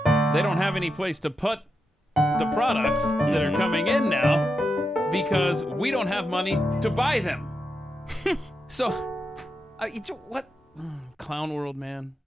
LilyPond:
<<
  \new Staff \with { instrumentName = "Grand piano" } { \time 6/8 \key d \major \tempo 4. = 53 << { d''2~ d''8 r8 | fis''4 cis''8 d''8 b'8 cis''8 | d''8 b'8 a'8 g'4. | d'2.~ |
d'2. | } \\ { r2. | r2. | r2. | r2. |
<fis' a'>2. | } >> }
  \new Staff \with { instrumentName = "Grand piano" } { \time 6/8 \key d \major <d a d'>4. r4. | d16 a16 d'16 a16 d'16 a16 d16 d'16 a16 d'16 a16 d'16 | d16 b16 g16 d'16 b16 d'16 d16 b16 g16 d'16 b16 d'16 | <d, a,>2.~ |
<d, a,>2. | }
>>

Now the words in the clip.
they don't have any place to put the products that are coming in now because we don't have money to buy them. so, uh, it's what clown world, man.